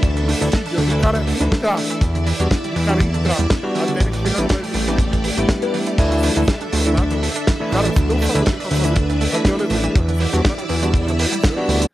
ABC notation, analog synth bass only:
X:1
M:4/4
L:1/16
Q:"Swing 16ths" 1/4=121
K:Edor
V:1 name="Analog synth bass" clef=bass
D,,2 z D,, z2 D,,4 z D,, z4 | E,,2 z E,, z2 E,,4 z E,, z4 | A,,,2 z A,,, z2 A,,,4 z A,,, z4 | D,,2 z D,, z2 D,,4 z4 A,,, z |
D,,2 z D,, z2 D,,4 z4 A,,, z | E,,2 z E,, z2 E,,4 z4 D,, z |]